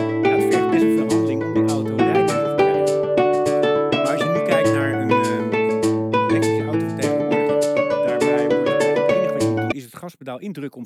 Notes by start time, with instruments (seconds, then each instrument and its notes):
Already playing: kora A2 A3 D4 E4, hollow-body jazz guitar E4
0.09 kora E5
0.23 hollow-body jazz guitar G4, kora F#5
0.38 kora A3
0.51 hollow-body jazz guitar F#4, kora E5, shaker
0.69 hollow-body jazz guitar E4, kora A4
0.81 kora A3
0.97 kora C#5, shaker
1.10 kora A2, shaker
1.26 shaker
1.41 kora B4
1.56 kora A2
1.69 shaker
1.85 kora A4
1.99 kora E3, hollow-body jazz guitar F#4
2.15 hollow-body jazz guitar G4
2.28 kora D3 A4, hollow-body jazz guitar A4, shaker
2.45 kora A4
2.58 hollow-body jazz guitar G4, kora B4
2.74 kora D4
2.87 kora A4, shaker
3.03 kora D4
3.17 kora D4, hollow-body jazz guitar F#4
3.33 kora F#4, shaker
3.46 kora D3, shaker
3.62 hollow-body jazz guitar A4, shaker
3.75 kora E4
3.92 kora D3, hollow-body jazz guitar E5
4.06 shaker
4.21 kora D4, hollow-body jazz guitar D5
4.35 kora A3
4.51 hollow-body jazz guitar C#5
4.64 kora A2 E5, shaker
4.80 kora E5
4.93 kora F#5
5.09 kora A3, hollow-body jazz guitar B4
5.24 shaker
5.40 kora A4
5.52 kora A3, hollow-body jazz guitar A4
5.69 kora C#5, shaker
5.83 kora A2, shaker
6.13 kora B4, hollow-body jazz guitar B4
6.29 kora A2, hollow-body jazz guitar C#5
6.42 hollow-body jazz guitar A4, shaker
6.60 kora A4
6.73 kora E3
6.89 shaker
7.02 kora D3 A4, shaker
7.20 kora A4
7.32 hollow-body jazz guitar A4, kora B4
7.49 kora D4
7.62 kora A4, shaker
7.77 kora D4, hollow-body jazz guitar C#5
7.90 kora D4, hollow-body jazz guitar B4
8.08 kora F#4, shaker
8.21 kora D3, hollow-body jazz guitar A4, shaker
8.38 shaker
8.50 kora E4, hollow-body jazz guitar B4
8.66 kora D3, hollow-body jazz guitar C#5
8.80 hollow-body jazz guitar A4, shaker
8.96 kora D4, hollow-body jazz guitar B4
9.09 kora A3, hollow-body jazz guitar C#5
9.40 kora A2, shaker
9.57 kora F#5